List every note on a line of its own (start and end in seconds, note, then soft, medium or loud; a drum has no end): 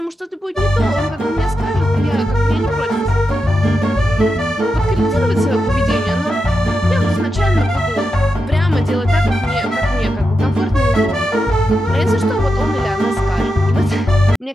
0.56 0.81 G1 medium
0.56 0.77 D5 medium
0.56 darbuka dum medium
0.70 darbuka tek soft
0.78 0.88 A#3 medium
0.78 0.89 D4 medium
0.78 0.89 G4 medium
0.78 0.89 A#4 medium
0.78 darbuka tek medium
0.82 0.98 E5 medium
0.90 darbuka tek soft
0.97 1.10 D2 medium
0.97 1.07 D5 medium
0.97 darbuka tek medium
1.18 1.28 A#3 medium
1.18 1.29 D4 soft
1.18 1.29 G4 medium
1.18 1.29 A#4 medium
1.18 1.37 A#4 medium
1.18 darbuka tek medium
1.30 darbuka tek soft
1.36 1.60 G1 loud
1.36 1.52 A4 medium
1.36 darbuka tek medium
1.36 darbuka dum medium
1.56 1.68 A#3 medium
1.56 1.68 D4 medium
1.56 1.60 A#4 medium
1.56 darbuka tek medium
1.60 1.69 G4 soft
1.60 1.78 A4 medium
1.60 1.69 A#4 medium
1.68 darbuka tek soft
1.74 2.06 D2 loud
1.74 darbuka dum medium
1.79 1.98 A#4 medium
1.85 darbuka tek soft
1.94 2.05 A#3 medium
1.94 2.05 D4 soft
1.94 2.06 G4 soft
1.94 2.06 A#4 medium
1.94 darbuka tek medium
2.01 2.15 A#4 medium
2.01 darbuka tek soft
2.11 2.21 A#3 medium
2.11 2.21 D4 medium
2.11 2.21 G4 soft
2.11 2.22 A#4 medium
2.11 darbuka tek medium
2.16 2.31 A4 medium
2.16 darbuka tek soft
2.26 2.50 G1 medium
2.26 darbuka dum medium
2.33 2.51 A#4 medium
2.40 darbuka tek soft
2.49 2.59 A#3 medium
2.49 2.60 D4 medium
2.49 2.60 G4 medium
2.49 2.60 A#4 medium
2.49 darbuka tek soft
2.55 2.65 A4 medium
2.59 darbuka tek soft
2.64 2.78 D2 medium
2.64 2.68 C#5 medium
2.64 darbuka tek medium
2.69 2.91 A#4 medium
2.89 2.99 A#3 medium
2.89 3.00 D4 medium
2.89 3.00 G4 medium
2.89 3.07 A4 medium
2.89 3.00 A#4 medium
2.89 darbuka tek medium
2.99 darbuka tek soft
3.05 3.29 G1 medium
3.05 3.29 A#4 medium
3.05 darbuka tek medium
3.05 darbuka dum medium
3.28 3.38 A#3 medium
3.28 3.38 D4 medium
3.28 3.38 G4 medium
3.28 3.39 A#4 medium
3.28 3.46 C#5 medium
3.28 darbuka tek medium
3.38 darbuka tek soft
3.43 3.75 D2 loud
3.43 3.83 D5 medium
3.43 darbuka dum medium
3.57 darbuka tek soft
3.63 3.73 A#3 medium
3.63 3.74 D4 medium
3.63 3.74 G4 medium
3.63 3.74 A#4 medium
3.67 darbuka tek soft
3.81 3.91 A#3 medium
3.81 3.91 D4 medium
3.81 3.91 G4 medium
3.81 3.91 A#4 medium
3.81 3.98 C#5 medium
3.81 darbuka tek medium
3.92 4.19 A1 medium
3.92 darbuka tek soft
3.97 4.20 D5 medium
3.97 darbuka dum medium
4.10 darbuka tek soft
4.17 4.28 A3 medium
4.17 4.29 C#4 medium
4.17 4.29 E4 medium
4.17 4.30 A4 medium
4.17 4.37 E5 medium
4.17 darbuka tek medium
4.31 darbuka tek soft
4.35 4.49 E2 medium
4.35 4.60 D5 loud
4.35 darbuka tek medium
4.57 4.67 A3 medium
4.57 4.68 C#4 soft
4.57 4.68 E4 medium
4.57 4.69 A4 medium
4.57 4.77 A#4 medium
4.57 darbuka tek medium
4.69 darbuka tek soft
4.74 4.98 A1 loud
4.74 4.97 A4 medium
4.74 darbuka tek medium
4.74 darbuka dum medium
4.96 5.07 A3 medium
4.96 5.07 C#4 medium
4.96 5.07 E4 medium
4.96 5.08 A4 medium
4.96 5.15 A4 medium
4.96 darbuka tek medium
5.08 darbuka tek soft
5.13 5.45 E2 loud
5.13 5.32 A#4 medium
5.13 darbuka dum medium
5.26 darbuka tek soft
5.34 5.44 A3 medium
5.34 5.44 C#4 medium
5.34 5.44 E4 soft
5.34 5.45 A4 medium
5.34 5.49 A#4 medium
5.34 darbuka tek medium
5.46 darbuka tek soft
5.50 5.59 A3 medium
5.50 5.60 C#4 medium
5.50 5.60 E4 medium
5.50 5.60 A4 medium
5.50 5.68 A4 medium
5.50 darbuka tek medium
5.62 darbuka tek soft
5.67 5.90 A#1 medium
5.67 5.90 C#5 loud
5.67 darbuka dum medium
5.81 darbuka tek soft
5.87 5.98 A#3 medium
5.87 5.98 D4 medium
5.87 5.98 F4 medium
5.87 5.98 A#4 medium
5.87 6.29 D5 medium
5.87 darbuka tek medium
6.00 darbuka tek soft
6.07 6.20 F2 medium
6.07 darbuka tek medium
6.18 darbuka tek soft
6.25 6.36 A#3 medium
6.25 6.36 D4 medium
6.25 6.37 F4 soft
6.25 6.37 A#4 medium
6.30 6.47 E5 medium
6.30 darbuka tek medium
6.38 darbuka tek soft
6.44 6.68 A#1 medium
6.44 7.16 D5 medium
6.44 darbuka tek medium
6.44 darbuka dum medium
6.56 darbuka tek soft
6.65 6.75 A#3 medium
6.65 6.76 D4 soft
6.65 6.76 F4 soft
6.65 6.76 A#4 medium
6.65 darbuka tek medium
6.76 darbuka tek soft
6.82 7.14 F2 medium
6.82 darbuka dum medium
6.95 darbuka tek soft
7.00 7.11 A#3 medium
7.00 7.11 D4 medium
7.00 7.11 F4 medium
7.00 7.11 A#4 medium
7.04 darbuka tek medium
7.12 darbuka tek soft
7.16 7.27 A#3 medium
7.16 7.27 D4 medium
7.16 7.28 F4 medium
7.16 7.28 A#4 medium
7.20 darbuka tek medium
7.28 darbuka tek soft
7.35 7.58 G1 medium
7.35 7.59 E5 medium
7.35 darbuka dum medium
7.48 darbuka tek soft
7.54 7.65 A#3 medium
7.54 7.66 D4 medium
7.54 7.66 G4 medium
7.54 7.66 A#4 medium
7.54 darbuka tek medium
7.58 7.62 F5 medium
7.62 7.66 G5 medium
7.67 7.75 F5 medium
7.67 darbuka tek soft
7.75 7.88 D2 medium
7.75 7.98 E5 medium
7.75 darbuka tek medium
7.95 8.05 A#3 medium
7.95 8.06 D4 medium
7.95 8.06 G4 soft
7.95 8.06 A#4 medium
7.95 8.14 D5 medium
7.95 darbuka tek medium
8.05 darbuka tek soft
8.12 8.37 G1 medium
8.12 8.33 C#5 medium
8.12 darbuka tek medium
8.12 darbuka dum medium
8.35 8.44 A#3 medium
8.35 8.45 D4 soft
8.35 8.45 G4 soft
8.35 8.45 A#4 medium
8.35 darbuka tek medium
8.43 darbuka tek soft
8.51 8.82 D2 medium
8.51 darbuka dum medium
8.62 darbuka tek soft
8.71 8.81 A#3 medium
8.71 8.81 D4 medium
8.71 8.81 G4 medium
8.71 8.81 A#4 medium
8.71 darbuka tek medium
8.79 darbuka tek soft
8.87 8.96 A#3 medium
8.87 8.97 D4 medium
8.87 8.97 G4 medium
8.87 8.97 A#4 medium
8.87 darbuka tek medium
8.97 darbuka tek soft
9.05 9.28 G1 medium
9.05 9.26 F5 loud
9.05 darbuka dum medium
9.17 darbuka tek soft
9.24 9.34 A#3 medium
9.24 9.35 D4 medium
9.24 9.35 G4 medium
9.24 9.35 A#4 medium
9.24 darbuka tek medium
9.30 9.45 G5 medium
9.36 darbuka tek soft
9.43 9.56 D2 medium
9.43 9.65 F5 medium
9.43 darbuka tek medium
9.62 9.73 A#3 medium
9.62 9.73 D4 soft
9.62 9.73 G4 medium
9.62 9.74 A#4 medium
9.62 darbuka tek medium
9.71 9.84 E5 medium
9.71 darbuka tek soft
9.81 10.05 G1 medium
9.81 10.03 D5 medium
9.81 darbuka tek medium
9.81 darbuka dum medium
10.02 10.12 A#3 medium
10.02 10.13 D4 medium
10.02 10.13 G4 soft
10.02 10.13 A#4 medium
10.02 darbuka tek medium
10.12 darbuka tek soft
10.19 10.50 D2 loud
10.19 darbuka dum medium
10.31 darbuka tek soft
10.38 10.48 A#3 medium
10.38 10.48 D4 medium
10.38 10.48 G4 medium
10.38 10.49 A#4 medium
10.38 darbuka tek medium
10.49 darbuka tek soft
10.55 10.64 A#3 medium
10.55 10.64 D4 medium
10.55 10.65 G4 medium
10.55 10.65 A#4 medium
10.55 darbuka tek medium
10.65 darbuka tek soft
10.70 10.94 A1 medium
10.70 darbuka dum medium
10.74 10.93 C#5 loud
10.83 darbuka tek soft
10.94 11.04 A3 medium
10.94 11.04 C#4 medium
10.94 11.04 E4 medium
10.94 11.04 A4 medium
10.94 11.05 E5 loud
10.94 darbuka tek medium
11.02 darbuka tek soft
11.07 11.21 E2 medium
11.07 11.11 E5 medium
11.07 darbuka tek medium
11.13 11.34 D5 loud
11.32 11.42 A3 soft
11.32 11.42 C#4 medium
11.32 11.42 E4 medium
11.32 11.42 A4 medium
11.32 11.49 A#4 medium
11.32 darbuka tek medium
11.41 darbuka tek soft
11.46 11.70 A1 medium
11.46 11.69 A4 loud
11.46 darbuka tek medium
11.46 darbuka dum medium
11.68 11.79 A3 medium
11.68 11.79 C#4 soft
11.68 11.79 E4 medium
11.68 11.80 A4 medium
11.68 11.86 A4 medium
11.68 darbuka tek medium
11.81 12.03 A#4 medium
11.81 darbuka tek soft
11.87 12.18 E2 medium
11.87 darbuka dum medium
11.97 darbuka tek soft
12.04 12.15 A3 medium
12.04 12.16 C#4 soft
12.04 12.16 E4 soft
12.04 12.16 A4 medium
12.04 12.16 A#4 medium
12.04 darbuka tek medium
12.15 12.22 A#4 soft
12.15 darbuka tek soft
12.20 12.31 A3 medium
12.20 12.31 C#4 medium
12.20 12.32 E4 medium
12.20 12.38 A4 medium
12.20 12.32 A4 medium
12.20 darbuka tek medium
12.31 darbuka tek soft
12.37 12.62 G1 medium
12.37 13.70 G4 medium
12.37 darbuka dum medium
12.59 12.70 A#3 medium
12.59 12.70 D4 medium
12.59 12.70 G4 medium
12.59 12.71 A#4 medium
12.59 darbuka tek medium
12.78 12.92 D2 medium
12.78 darbuka tek medium
12.89 darbuka tek soft
12.99 13.09 A#3 medium
12.99 13.10 D4 medium
12.99 13.09 G4 medium
12.99 13.10 A#4 medium
12.99 darbuka tek medium
13.09 darbuka tek soft
13.17 13.40 G1 medium
13.17 darbuka tek medium
13.29 darbuka tek soft
13.37 13.47 A#3 medium
13.37 13.48 D4 medium
13.37 13.48 G4 medium
13.37 13.49 A#4 medium
13.37 darbuka tek medium
13.48 darbuka tek soft
13.56 13.86 D2 medium
13.56 darbuka dum medium
13.67 darbuka tek soft
13.75 13.84 A#3 medium
13.75 13.84 D4 medium
13.75 13.84 G4 medium
13.75 13.85 A#4 medium
13.75 darbuka tek medium
13.90 13.99 A#3 medium
13.90 14.00 D4 medium
13.90 14.00 G4 medium
13.90 14.01 A#4 medium
13.90 darbuka tek medium
13.99 darbuka tek soft
14.06 14.30 G1 medium
14.06 14.30 D5 medium
14.06 darbuka dum medium
14.19 darbuka tek soft
14.27 14.36 A#3 medium
14.27 14.36 D4 soft
14.27 14.36 G4 medium
14.27 14.36 A#4 medium
14.27 darbuka tek medium
14.31 14.36 E5 loud